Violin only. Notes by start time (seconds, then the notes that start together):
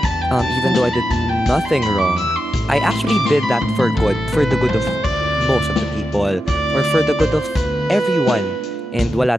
0.04 A5
0.22 G5
0.40 A5
0.93 B5
1.11 A5
1.29 G5
1.65 C6
1.83 B5
2.01 D6
2.18 E6
2.36 C6
2.73 B5
2.90 C6
3.08 D6
3.26 C6
3.43 B5
3.61 C6
3.80 B5
3.97 A4
4.32 B4
4.67 C5
5.03 D5
6.48 D5
7.20 C5
7.56 B4